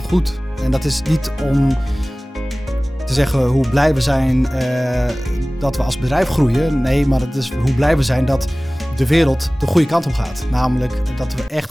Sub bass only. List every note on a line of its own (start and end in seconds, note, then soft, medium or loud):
0.09 0.54 G#1 loud
0.58 1.02 A#1 loud
1.06 1.36 G#1 loud
1.38 1.83 G#1 loud
1.87 2.01 C2 loud
2.35 2.65 G#1 medium
2.67 3.12 A#1 loud
3.16 3.60 C2 medium
3.64 3.94 A#1 loud
3.96 4.41 A#1 loud
4.45 4.59 C#2 loud
4.93 5.23 G1 loud
5.25 5.70 F1 loud
5.74 6.18 G1 medium
6.22 6.52 F1 medium
6.54 6.99 F1 loud
7.03 7.18 G#1 medium
7.51 7.81 C2 medium
7.83 8.28 C#2 loud
8.32 8.76 D#2 loud
8.80 9.10 C#2 loud
9.12 9.57 C#2 loud
9.61 9.76 F2 loud
10.09 10.39 G1 medium
10.42 10.86 G#1 loud
10.90 11.34 A#1 loud
11.38 11.48 G#1 loud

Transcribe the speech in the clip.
goed. En dat is niet om te zeggen hoe blij we zijn uh, dat we als bedrijf groeien. Nee, maar het is hoe blij we zijn dat de wereld de goede kant op gaat. Namelijk dat we echt